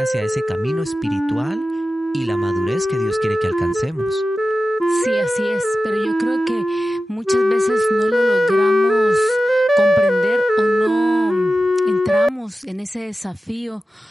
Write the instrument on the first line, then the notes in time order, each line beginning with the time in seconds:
clarinet
Already playing: C5
0.21 A4
0.65 G4
0.85 E4
1.03 D4
1.44 E4
2.27 F4
2.68 G4
3.10 A4
3.52 F4
3.75 A4
3.96 G4
4.37 A4
4.80 F4
5.04 C5
5.24 B4
5.64 A4
6.05 E4
6.47 F4
7.26 G4
7.69 A4
8.11 B4
8.49 G4
8.89 A4
9.29 B4
9.49 C5
9.68 D5
10.09 B4
10.49 A4
10.87 E4
11.30 F#4
12.08 D5